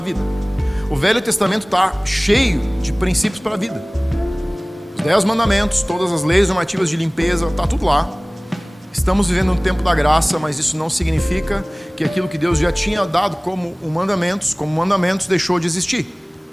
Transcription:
0.00 0.13 F3 medium
0.00 0.11 C4 medium
0.00 0.12 D4 medium
0.00 0.12 E4 medium
0.00 0.13 A4 medium
0.00 0.58 A4 medium
0.13 0.99 G1 loud
0.13 2.31 G3 medium
0.13 2.31 B3 medium
0.13 2.32 D4 medium
0.13 shaker soft
0.18 2.33 F4 medium
0.18 2.34 A4 medium
0.41 shaker medium
0.58 2.26 A4 loud
0.58 kick loud
0.58 closed hi-hat medium
0.58 shaker medium
0.85 shaker soft
1.05 shaker soft
1.46 snare loud
1.46 closed hi-hat medium
1.46 shaker medium
1.75 shaker soft
1.92 2.32 G1 medium
1.92 shaker soft
2.18 shaker soft
2.30 4.07 G3 medium
2.30 2.36 D#4 medium
2.35 3.19 A1 loud
2.35 4.08 B3 medium
2.35 4.08 C#4 medium
2.35 3.64 E4 medium
2.35 3.23 E4 medium
2.35 kick loud
2.35 closed hi-hat medium
2.35 shaker medium
2.39 3.24 A4 medium
2.62 shaker medium
2.80 shaker medium
3.24 snare loud
3.24 closed hi-hat medium
3.24 shaker medium
3.50 3.68 E4 medium
3.50 3.68 C#5 medium
3.50 shaker soft
3.68 3.94 G4 medium
3.68 3.93 E5 medium
3.68 shaker soft
3.94 4.11 C#2 loud
3.94 4.36 E4 medium
3.94 4.36 C#5 medium
3.94 shaker medium
4.10 4.53 D1 loud
4.10 7.16 F3 medium
4.10 7.17 C4 medium
4.10 7.17 D4 medium
4.10 5.03 F4 loud
4.10 kick loud
4.10 closed hi-hat medium
4.10 shaker medium
4.15 7.19 A4 medium
4.15 7.18 E5 medium
4.38 shaker soft
4.58 shaker soft
4.99 5.46 D5 loud
4.99 snare loud
4.99 closed hi-hat medium
4.99 shaker medium
5.28 shaker soft
5.45 5.86 E1 medium
5.45 5.89 C5 loud
5.45 kick medium
5.45 shaker soft
5.71 shaker soft
5.90 6.80 C5 loud
5.90 closed hi-hat medium
5.90 shaker medium
6.16 shaker soft
6.32 kick loud
6.32 shaker medium
6.77 6.90 A4 medium
6.77 snare loud
6.77 closed hi-hat medium
6.77 shaker medium
7.03 shaker soft
7.19 8.05 G1 loud
7.19 9.36 G3 medium
7.19 9.37 B3 medium
7.19 9.38 D4 medium
7.19 9.82 B4 medium
7.19 shaker soft
7.24 9.39 F4 medium
7.24 9.39 A4 medium
7.48 shaker medium
7.65 kick loud
7.65 closed hi-hat medium
7.65 shaker medium
7.91 shaker soft
8.11 shaker soft
8.36 shaker medium
8.52 snare loud
8.52 closed hi-hat medium
8.52 shaker medium
8.81 shaker soft
8.98 9.39 G1 medium
8.98 kick medium
8.98 shaker soft
9.38 10.26 A1 loud
9.38 11.13 G3 medium
9.38 11.14 B3 medium
9.38 11.14 C#4 medium
9.38 kick loud
9.38 closed hi-hat medium
9.38 shaker medium
9.44 11.15 E4 medium
9.44 11.16 A4 medium
9.69 shaker medium
9.87 shaker medium
10.13 shaker soft
10.30 snare loud
10.30 closed hi-hat medium
10.30 shaker medium
10.56 shaker soft
10.74 shaker soft
11.01 11.17 C#2 medium
11.17 11.59 D1 loud
11.17 13.08 F3 medium
11.17 13.08 C4 medium
11.17 13.08 D4 medium
11.17 12.06 C5 loud
11.17 kick loud
11.17 closed hi-hat medium
11.17 shaker medium
11.22 13.08 E4 medium
11.22 13.08 A4 medium
11.44 shaker soft
11.64 shaker soft
12.05 12.47 D5 loud
12.05 snare loud
12.05 closed hi-hat medium
12.05 shaker medium
12.34 shaker soft
12.51 12.92 E1 medium
12.51 12.92 A4 medium
12.51 kick medium
12.51 shaker soft
12.77 shaker soft
12.95 13.08 D5 medium
12.95 closed hi-hat medium
12.95 shaker medium

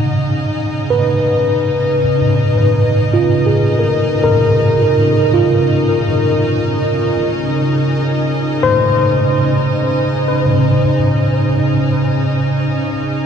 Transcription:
0.00 13.26 C#3 medium
0.00 13.26 C#4 medium
0.00 13.26 D#4 medium
0.00 13.26 D#5 medium
0.90 2.54 B4 medium
3.14 4.96 F4 soft
3.46 5.26 G#4 soft
3.79 4.23 A#4 soft
4.24 6.06 A#4 medium
5.34 7.16 F4 medium
8.63 10.44 C5 medium

